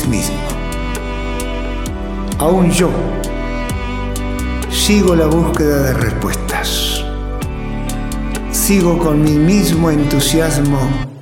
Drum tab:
HH |x-xxx-x-x-x-x-x-|x-xxx-xxx-x-x-x-|x-xxx-x-x-x-x-x-|
SD |----r--r----r---|----r--r----r---|----r--r----r---|
BD |o-------o-o-----|o-------o-o-----|o-------o-o-----|